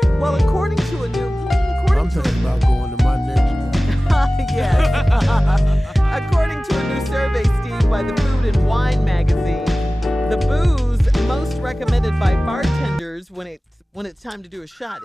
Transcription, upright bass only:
0.03 D#2
0.77 A#1
1.52 C2
2.26 A#1
2.87 muted upright bass stroke
3.00 B1
3.73 F#1
4.48 F#1
5.22 G1
5.83 muted upright bass stroke
5.96 G#1
6.58 muted upright bass stroke
6.70 C2
7.45 A#1
8.06 muted upright bass stroke
8.18 F#1
8.55 G1
9.67 A1
10.40 F#1
11.15 B1
11.76 muted upright bass stroke
11.88 D#2
12.50 muted upright bass stroke
12.62 D2

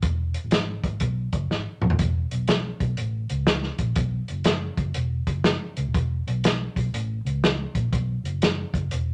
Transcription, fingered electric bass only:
0.03 E1
0.44 G#1
0.84 G#1
1.01 B1
1.33 F#1
1.50 G#1
1.83 E1
1.91 D#1
1.99 E1
2.32 B1
2.80 B1
2.98 A1
3.30 C#2
3.79 A#1
3.97 B1
4.30 F#1
4.78 F#1
4.96 E1
5.27 F#1
5.77 C#2
5.86 D#1
5.95 E1
6.27 B1
6.76 B1
6.94 A1
7.25 C#2
7.75 A#1
7.93 B1
8.24 F#1
8.74 F#1
8.92 E1

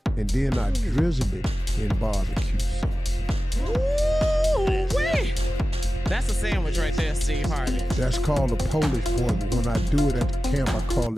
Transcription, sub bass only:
0.29 F1
0.41 F1
0.64 F1
0.75 F1
0.87 F1
1.21 F1
1.33 F1
1.67 F1
1.79 F1
2.13 F1
2.25 F1
2.48 F1
2.59 F1
2.71 F1
3.06 F1
3.18 F1
3.52 F1
3.64 F1
3.98 F1
4.10 F1
4.33 F1
4.44 F1
4.56 F1
4.90 F1
5.02 F1
5.37 F1
5.48 F1
5.83 F1
5.95 F1
6.18 F1
6.29 F1
6.41 F1
6.75 F1
6.87 F1
7.21 F1
7.33 F1
7.67 F1
7.79 F1
8.02 F1
8.13 F1
8.25 F1
8.60 F1
8.71 F1
9.06 F1
9.18 F1
9.52 F1
9.64 F1
9.87 F1
9.98 F1
10.10 F1
10.44 F1
10.56 F1
10.90 F1
11.02 F1

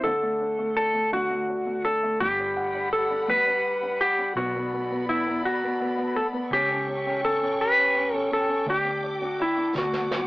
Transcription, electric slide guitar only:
0.04 A4
0.77 A4
1.13 F#4
1.85 A4
2.20 G4
2.93 A4
3.29 B4
4.01 G4
4.37 F#4
5.09 E4
5.45 F#4
6.16 A4
6.53 G4
7.25 A4
7.61 B4
8.15 A4
8.33 A4
8.70 G4
9.21 F#4
9.42 E4
9.78 F#4

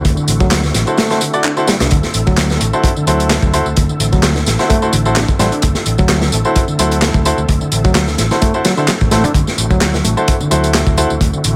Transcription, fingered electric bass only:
0.05 D2
0.28 A1
0.41 D2
0.74 A1
1.80 C2
1.92 D2
2.14 A1
2.27 D2
2.61 A1
3.07 D2
3.43 D2
3.66 D2
3.77 D2
4.00 A1
4.13 D2
4.47 A1
4.93 A1
5.39 A1
5.63 D2
5.86 A1
5.99 D2
6.33 A1
6.79 D2
7.14 D2
7.38 D2
7.49 D2
7.72 A1
7.85 D2
8.19 A1
9.01 A1
9.12 A1
9.24 F#2
9.34 D2
9.58 A1
9.71 D2
10.05 A1
10.52 D2
10.87 D2
11.11 D2
11.21 D2
11.45 A1

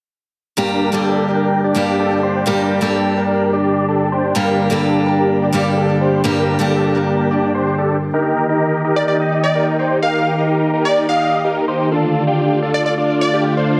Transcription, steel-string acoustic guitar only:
0.57 G2 G3 A#3 D4 G4
0.92 G2 G3 A#3 D4 G4
1.75 G2 G3 A#3 D4 G4
2.46 G2 G3 A#3 D4 G4
2.81 G2 G3 A#3 D4 G4
4.35 G2 G3 A#3 D4 G4
4.70 G2 G3 A#3 D4 G4
5.53 G2 G3 A#3 D4 G4
6.24 G2 G3 A#3 D4 G4
6.59 G2 G3 A#3 D4 G4

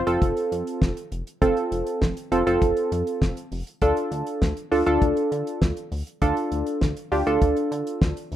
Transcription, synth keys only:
0.07 C4 F4 A4
1.42 C4 F4 A4
2.32 C4 F4 A4
2.47 C4 F4 A4
3.82 D4 F4 A4
4.72 D4 F4 A4
4.86 D4 F4 A4
6.22 D4 F4 A4
7.12 D4 F4 G4
7.27 D4 F4 A4

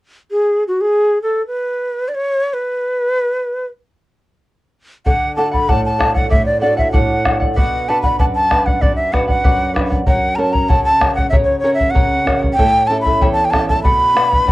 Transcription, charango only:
5.06 A4 D5 F#5
5.37 A4 D5 F#5
5.51 D5 F#5
5.68 A4 D5 F#5
5.98 A4 D5 F#5
6.14 D5 F#5
6.29 A4 D5 F#5
6.60 A4 D5 F#5
6.77 D5 F#5
6.92 A4 D5 F#5
7.24 A4 D5 F#5
7.40 D5 F#5
7.56 B4 D5 F#5
7.89 B4 D5 F#5
8.04 D5 F#5
8.19 B4 D5 F#5
8.50 B4 D5 F#5
8.66 D5 F#5
8.81 B4 D5 F#5
9.12 B4 D5 F#5
9.27 D5 F#5
9.44 B4 D5 F#5
9.73 B4 D5 F#5
9.90 D5 F#5
10.06 A#4 C#5 F#5
10.37 A#4 C#5 F#5
10.53 C#5 F#5
10.68 A#4 C#5 F#5
11.00 A#4 C#5 F#5
11.17 C#5 F#5
11.32 A#4 C#5 F#5
11.64 A#4 C#5 F#5
11.78 C#5 F#5
11.95 A#4 C#5 F#5
12.27 A#4 C#5 F#5
12.43 C#5 F#5
12.58 E4 A4 C#5 E5 G5
12.90 E4 A4 E5 G5
13.05 E4 A4 E5
13.22 E4 A4 C#5 E5 G5
13.52 E4 A4 E5 G5
13.69 E4 A4 E5
13.84 B4 D5 F#5
14.16 B4 D5 F#5
14.30 D5 F#5
14.47 B4 D5 F#5

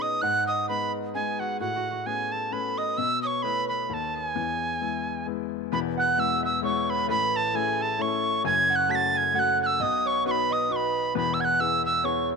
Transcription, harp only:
Already playing: G#4 B4 C#5
0.02 D#5
0.23 F#5
0.48 D#5
0.68 B4
1.14 G#4
1.40 F#4
1.61 F#4
1.76 F#4
1.91 F#4
2.07 G#4
2.32 A4
2.53 B4
2.78 D#5
2.98 E5
3.25 C#5
3.45 B4
3.70 B4
3.90 A4
4.15 G#4
5.72 B4
5.97 F#5
6.18 E5
6.43 E5
6.63 C#5
6.89 B4
6.94 B4
6.99 B4
7.09 B4
7.34 A4
7.55 G#4
7.80 A4
8.00 C#5
8.45 G#5
8.70 F#5
8.89 A5
9.15 G#5
9.35 F#5
9.80 D#5
10.05 C#5
10.26 B4
10.50 D#5
10.70 B4
11.15 B4
11.40 F#5
11.59 E5
11.84 E5
12.04 C#5

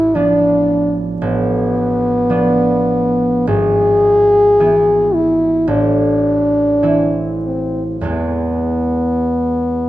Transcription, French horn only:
Already playing: E4
0.15 D4
1.21 B3
3.49 G#4
5.14 E4
5.68 D4
7.44 C4
8.08 B3

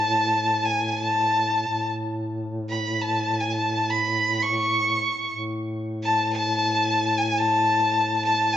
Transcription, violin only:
Already playing: A5
0.65 G#5
0.91 A5
2.69 B5
3.01 A5
3.40 G#5
3.52 A5
3.90 B5
4.42 C#6
6.03 A5
6.33 A5
7.18 G#5
7.38 A5
8.25 A5
8.53 G#5

